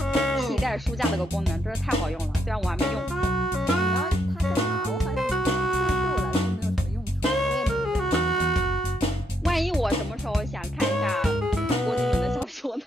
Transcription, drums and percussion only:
0.13 snare, closed hi-hat
0.42 closed hi-hat
0.58 kick, snare, closed hi-hat
0.86 kick, closed hi-hat
1.02 snare, closed hi-hat
1.30 closed hi-hat
1.46 kick, closed hi-hat
1.75 closed hi-hat
1.91 snare, closed hi-hat
2.20 closed hi-hat
2.35 kick, closed hi-hat
2.63 kick, closed hi-hat
2.79 snare, closed hi-hat
3.08 closed hi-hat
3.23 kick, closed hi-hat
3.52 closed hi-hat
3.67 snare, closed hi-hat
3.96 closed hi-hat
4.11 kick, snare, closed hi-hat
4.40 kick, closed hi-hat
4.55 snare, closed hi-hat
4.84 closed hi-hat
5.00 kick, closed hi-hat
5.29 closed hi-hat
5.45 snare, closed hi-hat
5.73 closed hi-hat
5.88 kick, snare, closed hi-hat
6.17 kick, closed hi-hat
6.33 snare, closed hi-hat
6.62 closed hi-hat
6.78 kick, closed hi-hat
7.06 closed hi-hat
7.22 snare, closed hi-hat
7.51 closed hi-hat
7.66 kick, closed hi-hat
7.95 kick, closed hi-hat
8.11 snare, closed hi-hat
8.40 closed hi-hat
8.56 kick, closed hi-hat
8.85 closed hi-hat
9.01 snare, closed hi-hat
9.30 closed hi-hat
9.45 kick, snare, closed hi-hat
9.74 kick, closed hi-hat
9.90 snare, closed hi-hat
10.19 closed hi-hat
10.35 kick, closed hi-hat
10.63 closed hi-hat
10.80 snare, closed hi-hat
11.09 closed hi-hat
11.24 kick, snare, closed hi-hat
11.53 kick, closed hi-hat
11.69 snare, closed hi-hat
11.97 closed hi-hat
12.13 kick, closed hi-hat

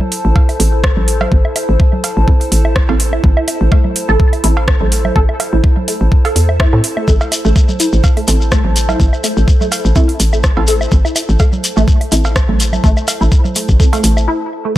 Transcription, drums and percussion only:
0.01 low conga
0.12 open hi-hat
0.36 kick, cowbell
0.49 open hi-hat, low woodblock
0.60 open hi-hat
0.84 kick, cross-stick
0.97 low conga
1.08 open hi-hat
1.21 cowbell, low conga, low woodblock
1.32 kick
1.45 low woodblock
1.56 open hi-hat, low woodblock
1.80 kick
1.93 low conga
2.04 open hi-hat, cowbell
2.28 kick
2.41 open hi-hat
2.52 open hi-hat
2.65 low woodblock
2.76 kick, cross-stick
2.89 cowbell
3.00 open hi-hat
3.13 low woodblock
3.24 kick
3.37 low woodblock
3.48 open hi-hat, low woodblock
3.72 kick, cowbell
3.85 low conga
3.96 open hi-hat
4.20 kick
4.33 open hi-hat, low woodblock
4.44 open hi-hat
4.57 cowbell
4.68 kick, cross-stick
4.81 low conga
4.92 open hi-hat
5.05 low conga, low woodblock
5.16 kick
5.29 low woodblock
5.40 open hi-hat, cowbell, low woodblock
5.64 kick
5.77 low conga
5.88 open hi-hat
6.12 kick
6.25 open hi-hat, cowbell
6.36 open hi-hat
6.49 low woodblock
6.60 kick, cross-stick
6.84 open hi-hat
6.97 low woodblock
7.08 kick, shekere
7.21 cowbell, low woodblock, shekere
7.32 open hi-hat, low woodblock, shekere
7.45 shekere
7.56 kick, shekere
7.69 low conga, shekere
7.80 open hi-hat, shekere
7.93 shekere
8.04 kick, cowbell, shekere
8.17 open hi-hat, low woodblock
8.28 open hi-hat, shekere
8.41 shekere
8.52 kick, cross-stick, shekere
8.65 low conga
8.76 open hi-hat, shekere
8.89 cowbell, low conga, low woodblock, shekere
9.00 kick, shekere
9.13 low woodblock, shekere
9.24 open hi-hat, low woodblock, shekere
9.37 shekere
9.48 kick, shekere
9.61 low conga, shekere
9.72 open hi-hat, cowbell, shekere
9.85 shekere
9.96 kick, shekere
10.09 open hi-hat
10.20 open hi-hat, shekere
10.33 low woodblock, shekere
10.43 kick, cross-stick, shekere
10.57 cowbell
10.67 open hi-hat, shekere
10.81 low woodblock, shekere
10.91 kick, shekere
11.05 low woodblock, shekere
11.16 open hi-hat, low woodblock, shekere
11.29 shekere
11.39 kick, cowbell, shekere
11.53 low conga, shekere
11.64 open hi-hat, shekere
11.77 shekere
11.88 kick, shekere
12.01 open hi-hat, low woodblock
12.12 open hi-hat, shekere
12.25 cowbell, shekere
12.36 kick, cross-stick, shekere
12.49 low conga
12.60 open hi-hat, shekere
12.73 low conga, low woodblock, shekere
12.84 kick, shekere
12.97 low woodblock, shekere
13.08 open hi-hat, cowbell, low woodblock, shekere
13.21 shekere
13.32 kick, shekere
13.45 low conga, shekere
13.55 open hi-hat, shekere
13.68 kick, shekere
13.80 kick, shekere
13.93 open hi-hat, cowbell, shekere
14.04 open hi-hat, shekere
14.17 low woodblock, shekere

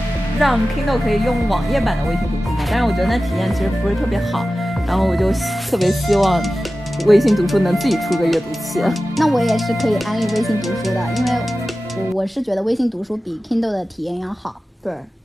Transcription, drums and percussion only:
5.81 closed hi-hat, crash
6.13 closed hi-hat
6.23 closed hi-hat
6.44 closed hi-hat
6.65 snare, closed hi-hat
6.86 closed hi-hat
6.93 closed hi-hat
7.00 closed hi-hat
7.28 closed hi-hat
7.49 closed hi-hat
7.81 closed hi-hat
7.91 closed hi-hat
8.12 closed hi-hat
8.33 snare, closed hi-hat
8.54 closed hi-hat
8.96 closed hi-hat
9.17 closed hi-hat
9.49 closed hi-hat
9.59 closed hi-hat
9.80 closed hi-hat
10.01 snare, closed hi-hat
10.22 closed hi-hat
10.29 closed hi-hat
10.36 closed hi-hat
10.64 closed hi-hat
10.85 closed hi-hat
11.16 closed hi-hat
11.27 closed hi-hat
11.48 closed hi-hat
11.69 snare, closed hi-hat
11.90 closed hi-hat

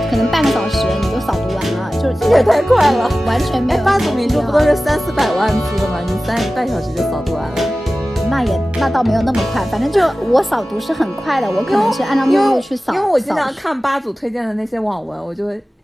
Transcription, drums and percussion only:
0.14 kick, closed hi-hat
0.44 finger snap, snare, closed hi-hat
0.73 kick, closed hi-hat
0.88 snare
1.03 kick, closed hi-hat
1.33 kick, closed hi-hat
1.48 snare
1.61 finger snap, snare, closed hi-hat
1.92 closed hi-hat
2.22 closed hi-hat
2.51 closed hi-hat
2.81 finger snap, snare, closed hi-hat
3.10 kick, closed hi-hat
3.25 snare
3.40 kick, closed hi-hat
3.70 kick, closed hi-hat
3.86 snare
3.99 finger snap, snare, closed hi-hat
4.29 kick, snare, closed hi-hat
4.59 kick, closed hi-hat
4.89 kick, closed hi-hat
5.19 finger snap, snare, closed hi-hat
5.48 kick, closed hi-hat
5.64 snare
5.78 kick, closed hi-hat
6.08 kick, closed hi-hat
6.23 snare
6.37 finger snap, snare, closed hi-hat
6.67 open hi-hat
6.97 closed hi-hat
7.26 kick, closed hi-hat
7.56 finger snap, snare, closed hi-hat
7.86 kick, closed hi-hat
8.16 kick, closed hi-hat
8.46 kick, closed hi-hat
8.74 finger snap, snare
9.05 mid tom
9.20 floor tom
9.35 finger snap, snare, floor tom, open hi-hat

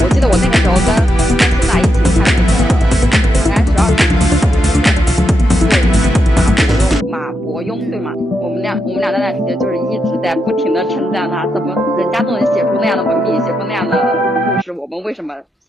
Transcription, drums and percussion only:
0.11 kick, closed hi-hat, shaker
0.22 closed hi-hat
0.33 open hi-hat, high conga, shaker
0.43 closed hi-hat, shaker
0.54 kick, clap, closed hi-hat, shaker
0.65 closed hi-hat, high conga
0.76 open hi-hat, shaker
0.87 open hi-hat, shaker
0.97 kick, closed hi-hat, shaker
1.08 closed hi-hat
1.19 open hi-hat, shaker
1.30 closed hi-hat, shaker
1.40 kick, clap, closed hi-hat, shaker
1.51 closed hi-hat
1.62 open hi-hat, shaker
1.73 closed hi-hat, high conga, shaker
1.84 kick, closed hi-hat, shaker
1.94 closed hi-hat
2.05 kick, open hi-hat, high conga, shaker
2.16 closed hi-hat, shaker
2.27 kick, clap, closed hi-hat, shaker
2.38 closed hi-hat, high conga
2.48 open hi-hat, shaker
2.59 closed hi-hat, shaker
2.70 kick, closed hi-hat, shaker
2.81 closed hi-hat
2.92 kick, open hi-hat, shaker
3.02 closed hi-hat, shaker
3.13 kick, clap, closed hi-hat, shaker
3.24 closed hi-hat
3.35 open hi-hat, shaker
3.46 closed hi-hat, shaker
3.56 kick, closed hi-hat, shaker
3.67 closed hi-hat
3.78 open hi-hat, high conga, shaker
3.89 closed hi-hat, shaker
3.99 kick, clap, closed hi-hat, shaker
4.10 closed hi-hat, high conga
4.21 open hi-hat, shaker
4.32 open hi-hat, shaker
4.42 kick, closed hi-hat, shaker
4.53 closed hi-hat
4.64 open hi-hat, shaker
4.75 closed hi-hat, shaker
4.86 kick, clap, closed hi-hat, shaker
4.96 closed hi-hat
5.07 open hi-hat, shaker
5.18 high conga, shaker
5.29 kick, closed hi-hat, shaker
5.40 closed hi-hat
5.50 kick, open hi-hat, high conga, shaker
5.61 closed hi-hat, shaker
5.72 kick, clap, closed hi-hat, shaker
5.83 closed hi-hat, high conga
5.94 open hi-hat, shaker
6.04 closed hi-hat, shaker
6.15 kick, closed hi-hat, shaker
6.26 closed hi-hat
6.37 kick, open hi-hat, high conga, shaker
6.48 closed hi-hat, shaker
6.58 kick, snare, clap, closed hi-hat, shaker
6.69 snare, closed hi-hat
6.80 open hi-hat, shaker
6.91 snare, closed hi-hat, shaker
7.88 closed hi-hat
9.17 closed hi-hat
10.03 closed hi-hat
10.25 closed hi-hat
10.47 closed hi-hat
10.90 closed hi-hat
11.33 closed hi-hat
11.55 closed hi-hat
11.76 closed hi-hat
12.20 closed hi-hat
12.41 closed hi-hat
12.63 closed hi-hat
13.06 closed hi-hat
13.28 closed hi-hat
13.49 closed hi-hat
13.71 closed hi-hat
13.92 closed hi-hat
14.35 closed hi-hat

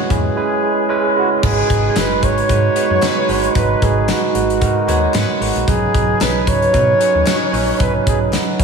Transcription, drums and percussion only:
0.10 kick, closed hi-hat
1.43 kick, crash
1.70 kick, closed hi-hat
1.96 snare, clap, closed hi-hat, tambourine
2.23 kick, closed hi-hat
2.38 closed hi-hat
2.49 kick, closed hi-hat
2.76 closed hi-hat
3.02 snare, clap, closed hi-hat, tambourine
3.29 open hi-hat
3.44 closed hi-hat
3.55 kick, closed hi-hat
3.82 kick, closed hi-hat
4.08 snare, clap, closed hi-hat, tambourine
4.35 closed hi-hat
4.50 closed hi-hat
4.61 kick, closed hi-hat
4.89 closed hi-hat
5.14 snare, clap, closed hi-hat, tambourine
5.42 open hi-hat
5.56 closed hi-hat
5.68 kick, closed hi-hat
5.95 kick, closed hi-hat
6.21 snare, clap, closed hi-hat, tambourine
6.47 kick, closed hi-hat
6.62 closed hi-hat
6.74 kick, closed hi-hat
7.01 closed hi-hat
7.27 snare, clap, closed hi-hat, tambourine
7.54 open hi-hat
7.80 kick, closed hi-hat
8.07 kick, closed hi-hat
8.33 snare, clap, closed hi-hat, tambourine
8.60 kick, closed hi-hat

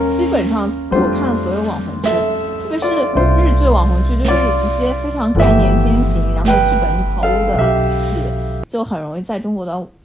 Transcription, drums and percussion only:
0.92 brush sweep
2.04 brush sweep, snare, hi-hat pedal
3.15 brush sweep
4.25 brush sweep, snare, hi-hat pedal
5.35 brush sweep
6.45 brush sweep, snare, hi-hat pedal
7.54 brush sweep

